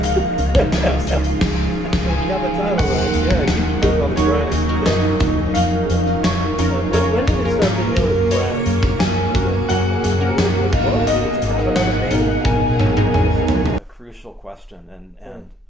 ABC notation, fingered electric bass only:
X:1
M:4/4
L:1/16
Q:1/4=87
K:Ebm
V:1 name="Fingered electric bass" clef=bass
D,,2 D,,2 D,,2 D,,2 D,,2 z D,,2 z3 | E,,2 E,,2 E,,2 E,,2 E,,2 E,,2 G,,2 E,,2 | F,,2 F,,2 F,,2 F,,2 F,,2 F,,2 A,,2 G,,2- | G,,2 G,,2 G,,2 G,,2 G,,2 G,,2 G,,2 A,,,2- |
A,,,2 A,,,2 A,,,2 A,,,2 A,,,2 A,,,2 A,,,2 D,,2 |]